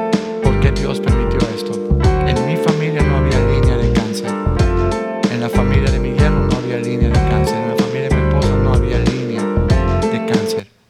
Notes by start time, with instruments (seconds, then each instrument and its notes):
Already playing: harp F3 C4 G4 A4 E5, nylon-string guitar A3 A4
0.13 snare, closed hi-hat
0.42 fingered electric bass G1, harp G3 D4 A4 A#4, nylon-string guitar G4, shaker
0.47 nylon-string guitar G3, harp F4
0.64 kick
0.76 closed hi-hat
1.06 harp G3 D4 F4 A4, kick, shaker
1.12 harp A#4
1.26 fingered electric bass F1
1.40 snare, closed hi-hat
1.73 shaker
1.90 fingered electric bass C#2
2.00 harp D3 D4 E4 F#4
2.04 fingered electric bass D2, nylon-string guitar F#3 F#4, harp C5, kick, closed hi-hat
2.36 nylon-string guitar A3 A4, closed hi-hat, shaker
2.68 snare, closed hi-hat
2.99 fingered electric bass D2, harp D3 D4 E4 F#4, nylon-string guitar G3 G4, shaker
3.04 harp C5
3.30 fingered electric bass G1, harp G3 D4 F4 A4, closed hi-hat
3.35 harp A#4
3.63 kick, shaker
3.82 fingered electric bass A#1, snare
3.95 snare, closed hi-hat
4.24 harp G3 D4 A4 A#4, shaker
4.29 harp F4
4.45 fingered electric bass E1
4.56 fingered electric bass F1, harp F3 C4 G4 A4, nylon-string guitar F4, kick, closed hi-hat
4.60 nylon-string guitar F3, harp E5
4.77 snare
4.91 nylon-string guitar A3 A4, closed hi-hat, shaker
5.23 snare, closed hi-hat
5.53 fingered electric bass G1, harp G3 D4 A4 A#4, nylon-string guitar G3 G4, shaker
5.58 harp F4
5.74 kick
5.87 kick, closed hi-hat
6.18 harp G3 D4 F4 A4, kick, closed hi-hat, shaker
6.22 harp A#4
6.37 fingered electric bass F1
6.51 snare, closed hi-hat
6.83 shaker
7.01 fingered electric bass C#2
7.11 harp D3 D4 F#4 C5, closed hi-hat
7.15 fingered electric bass D2, nylon-string guitar F#3 F#4, harp E4, kick
7.47 nylon-string guitar A3 A4, closed hi-hat, shaker
7.78 snare, closed hi-hat
8.10 fingered electric bass D2, harp D3 D4 E4 F#4 C5, nylon-string guitar G3 G4, shaker
8.42 fingered electric bass G1, harp G3 D4 F4 A4 A#4, closed hi-hat
8.74 kick, shaker
8.92 fingered electric bass A#1, snare
9.06 snare, closed hi-hat
9.35 harp G3 D4 F4 A4, shaker
9.41 harp A#4
9.56 fingered electric bass E1
9.68 fingered electric bass F1, harp F3 C4 G4 A4 E5, nylon-string guitar F3 F4, kick, closed hi-hat
9.88 snare
10.02 nylon-string guitar A3 A4, closed hi-hat, shaker
10.34 snare, closed hi-hat